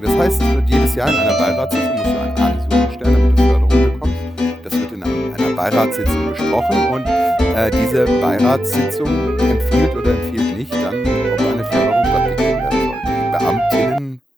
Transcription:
X:1
M:3/4
L:1/16
Q:"Swing" 1/4=180
K:Am
V:1 name="Steel-string acoustic guitar"
z12 | e2 d4 z2 e2 ^d2- | ^d6 z6 | z12 |
z12 | z12 | z12 | z12 |
z12 | z12 | z12 | z12 |
z12 | z12 |]
V:2 name="Clarinet"
z12 | z12 | z12 | z12 |
z12 | z8 c2 B2 | ^c2 d2 ^d2 f2 g2 d2 | f4 d2 B2 c2 A2 |
B2 D2 F2 A2 B2 A2 | G2 ^G2 A2 B2 c2 G2- | ^G2 z6 d2 B2 | c2 B2 d2 ^d2 e2 f2 |
g2 B2 e2 g2 a2 ^g2 | g6 f2 e2 f2 |]
V:3 name="Steel-string acoustic guitar"
[C,G,_B,EG]2 z2 [C,G,B,EG] z3 [C,G,B,EG] z3 | [F,CDA]2 z2 [F,CDA] z3 [F,CDA] z3 | [^C,^G,B,^E^G]2 z2 [C,G,B,EG] z3 [C,G,B,EG] z3 | [C,G,B,EG]2 z2 [C,G,B,EG] z3 [C,G,B,EG] z3 |
[E,B,D^G]2 z2 [E,B,DG] z3 [E,B,DG] z3 | [E,G,CEA]2 z2 [E,G,CEA] z3 [E,G,CEA] z3 | [^D,^A,^CG^A]2 z2 [D,A,CGA] z3 [D,A,CGA] z3 | [F,CEA]2 z2 [F,CEA] z3 [F,CEA] z3 |
[D,F,B,DG]2 z2 [D,F,B,DG] z3 [D,F,B,DG] z3 | [C,G,B,EG]2 z2 [C,G,B,EG] z3 [C,G,B,EG] z3 | [E,B,D^G]2 z2 [E,B,DG] z3 [E,B,DG] z3 | [E,G,CEA]2 z2 [E,G,CEA] z3 [E,G,CEA] z3 |
[E,G,CEA]2 z2 [E,G,CEA] z3 [E,G,CEA] z3 | [E,G,CEA]2 z2 [E,G,CEA] z3 [E,G,CEA] z3 |]
V:4 name="Upright bass" clef=bass
C,,12 | F,,12 | ^C,,12 | C,,12 |
E,,12 | A,,,12 | ^D,,12 | F,,4 E,,4 F,,4 |
G,,12 | C,,12 | E,,12 | A,,,12 |
E,,,12 | A,,,12 |]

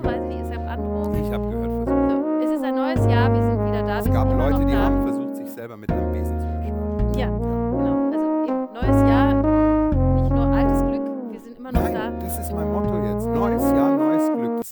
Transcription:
X:1
M:4/4
L:1/16
Q:"Swing 16ths" 1/4=82
K:Ebdor
V:1 name="Upright piano"
[G,B,CEF]4- [G,B,CEF] z4 z [G,B,EGc]4 z2 | [A,B,DEFG]4- [A,B,DEFG] z4 z [A,B,DEG]4 z2 | [F,G,B,CEF]4- [F,G,B,CEF] z4 z [G,B,EFGc]4 z2 | [A,B,DEG]4- [A,B,DEG] z4 z [A,B,DEG]4 z2 |
[F,G,B,CEF]4- [F,G,B,CEF] z4 z [G,B,EFc]4 z2 |]
V:2 name="Trombone"
z4 A,4 B,2 D2 E2 C2 | B,3 A,3 C2 D6 z2 | z4 A,4 B,2 D2 E2 C2 | D3 E3 C2 D6 z2 |
z4 A,4 B,2 D2 E2 B,2 |]
V:3 name="Upright bass" clef=bass
E,,6 B,,,4- B,,, z4 z | A,,,6 G,,,4- G,,, z4 z | E,,6 B,,,4- B,,, z4 z | A,,,6 F,,,4- F,,, z4 z |
E,,6 B,,,4- B,,, z4 z |]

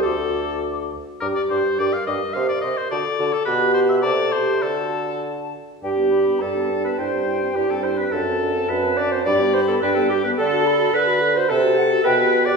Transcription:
X:1
M:2/4
L:1/16
Q:1/4=106
K:Dphr
V:1 name="Flute"
d'6 z2 | d'2 d'2 d'2 d'2 | c'2 c'2 a2 a2 | [K:G] b4 a4 |
a6 z2 | g2 b2 a4 | g8 | a8 |
b4 g4 | a2 b6 | a2 f2 g2 z2 |]
V:2 name="Oboe"
A4 z4 | B d c2 d f e2 | f d e c d3 A | [K:G] B2 c e d2 c2 |
A4 z4 | G4 A3 B | c4 G A c B | A4 B2 d c |
d2 c A B A G B | A4 B3 c | A4 B3 d |]
V:3 name="Clarinet"
^F6 z2 | G2 G2 G2 G2 | G2 G2 ^F2 F2 | [K:G] G4 G4 |
F6 z2 | G4 A3 B | c4 G A c B | A4 B2 d c |
d2 c A B A G B | A4 B3 c | A4 B3 d |]
V:4 name="French horn"
^F6 z2 | G4 B4 | B4 A4 | [K:G] G4 A4 |
F6 z2 | D B, D B, D B, D B, | E C E C E C E C | D C D C D C D C |
D B, D B, D B, D B, | A F A F A F A F | A F A F B G B G |]
V:5 name="Bassoon" clef=bass
D,,6 z2 | G,,2 G,,2 G,,2 G,,2 | C,2 C,2 D,2 D,2 | [K:G] B,,4 C,4 |
D,6 z2 | G,,4 G,,4 | G,,4 G,,4 | F,,4 F,,4 |
G,,4 G,,4 | D,4 D,4 | C,4 B,,4 |]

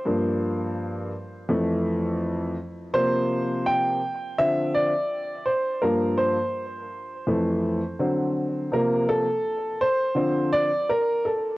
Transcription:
X:1
M:4/4
L:1/8
Q:"Swing 16ths" 1/4=83
K:Gdor
V:1 name="Upright piano"
c6- c z | c2 g2 e d2 c | B c6 z | B A2 c2 d B A |]
V:2 name="Upright piano" clef=bass
[G,,F,B,]3 z [F,,E,A,]3 z | [C,F,B,]3 z [D,F,C] z3 | [G,,F,B,] z3 [F,,E,A,] z [D,^F,C]2 | [C,F,B,] z3 [D,F,C] z3 |]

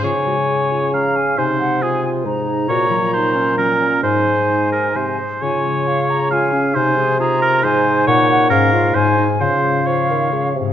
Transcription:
X:1
M:3/4
L:1/8
Q:1/4=134
K:Db
V:1 name="Flute"
a4 b a | a g a a b2- | b6 | a4- a z |
a2 f b a2 | a2 b2 a2 | g g f2 a2 | f4- f z |]
V:2 name="Oboe"
d4 f2 | c2 A z3 | d2 c2 B2 | c3 B c2 |
d4 f2 | c2 A B c2 | d2 B2 c2 | c2 d3 z |]
V:3 name="Clarinet"
F G A F D2 | E2 F2 E2 | G F E D D2 | E4- E z |
F4 F D | E A F2 E2- | E2 D F E E | F4- F z |]
V:4 name="Harp"
[D,A,] A, F A A, A | C, A, E A A, A | B,, G, G d G, d | A,, A, E A A, A |
D, A, F A A, A | C, A, E A A, A | B,, [Gd] A,, [Fd] A,, [Ge] | D, A, F f A, f |]
V:5 name="Bassoon" clef=bass
D,6 | C,4 A,,2 | B,,6 | A,,4 C, z |
D,6 | C,4 A,,2 | B,,2 A,,2 A,,2 | D,2 F, E, D, C, |]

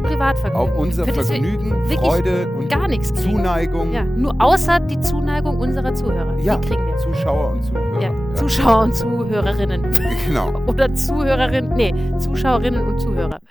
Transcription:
X:1
M:4/4
L:1/16
Q:1/4=144
K:Bbm
V:1 name="Grand piano"
B2 c2 d2 c2 z2 B2 A4 | B2 c2 B2 B4 A4 G2 | F2 G2 A2 G2 z2 F2 E4 | F2 G2 F2 G2 A2 B4 A2 |
B2 c2 d2 c2 z2 B2 A4 | B2 c2 B2 B4 A4 G2 | F2 G2 A2 G2 z2 F2 E4 | F2 G2 F2 G2 A2 B4 A2 |]
V:2 name="Tine electric piano" clef=bass
B,,2 D,2 F,2 A,2 B,2 B,,2 D,2 F,2 | B,,2 D,2 F,2 A,2 B,2 B,,2 D,2 F,2 | F,,2 C,2 F,2 A,2 C2 F,,2 C,2 F,2 | F,,2 C,2 F,2 A,2 C2 F,,2 C,2 F,2 |
B,,2 D,2 F,2 A,2 B,2 B,,2 D,2 F,2 | B,,2 D,2 F,2 A,2 B,2 B,,2 D,2 F,2 | F,,2 C,2 F,2 A,2 C2 F,,2 C,2 F,2 | F,,2 C,2 F,2 A,2 C2 F,,2 C,2 F,2 |]
V:3 name="808-style bass" clef=bass
B,,,4 F, B,,, B,,,4- B,,, B,,2- B,,/2 B,,,2- B,,,/2 | B,,,6 z4 B,,,6 | F,,,6 F,,,8 C,2 | F,,,8- F,,,2 F,,,6 |
B,,,4 F, B,,, B,,,4- B,,, B,,2- B,,/2 B,,,2- B,,,/2 | B,,,6 z4 B,,,6 | F,,,6 F,,,8 C,2 | F,,,8- F,,,2 F,,,6 |]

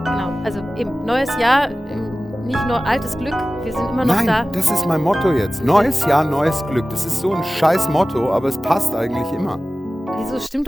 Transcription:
X:1
M:6/8
L:1/16
Q:3/8=47
K:Bmix
V:1 name="Grand piano"
[fbd'f']6 [ad'f'a']6 | [gc'e'g']4 [fbd'f']2 [c=g^ac']4 [=c^e^g=c']2 | [=g=c'_e'=g']4 [=f_b=d'=f']2 [=dg=bd']4 [=cfac']2 | [eac'e']4 [dgbd']2 [Begb]4 [cfac']2 |]
V:2 name="Grand piano" clef=bass
A,,, A,, G, C D B D C G, A,, G, A,, | G,,, D,, G, D F B ^A,,, ^E,, G, C ^E ^A | =C,, =G,, =G, =C _E _B =D,, A,, =F, C =F A | C,, G,, F, B, D F F,, C, F, A, E G |]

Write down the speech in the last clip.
genau. Also eben, neues Jahr, ähm, nicht nur altes Glück, wir sind immer noch Nein, da. das ist mein Motto jetzt. Neues Jahr, neues Glück. Das ist so ein scheiß Motto, aber es passt eigentlich immer. Wieso stimmt